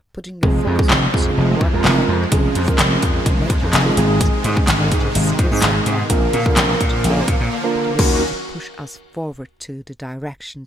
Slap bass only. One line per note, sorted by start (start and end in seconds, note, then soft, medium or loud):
0.43 0.58 F1 loud
0.67 0.82 F2 loud
0.90 1.06 F1 loud
1.14 1.29 F2 loud
1.38 1.53 F1 loud
1.61 1.69 F2 loud
1.74 1.81 F2 loud
1.85 2.00 F1 loud
2.08 2.24 F2 loud
2.32 2.47 F1 loud
2.56 2.71 F2 loud
2.79 2.95 F1 loud
3.03 3.18 F2 medium
3.26 3.41 F1 loud
3.50 3.58 F2 loud
3.62 3.70 F2 medium
3.73 3.89 F1 loud
3.97 4.28 G#1 loud
4.44 4.60 G#2 loud
4.68 4.93 G#1 medium
4.92 5.07 G#2 loud
5.15 5.31 G#1 loud
5.39 5.47 G#2 loud
5.51 5.59 G#2 loud
5.63 5.78 G#1 loud
5.86 6.02 G#2 loud
6.10 6.25 A#1 loud
6.33 6.49 A#2 loud
6.57 6.72 A#1 medium
6.81 7.06 A#2 loud
7.04 7.20 A#1 loud
7.28 7.36 A#2 loud
7.41 7.48 A#2 loud
7.99 8.21 D#2 loud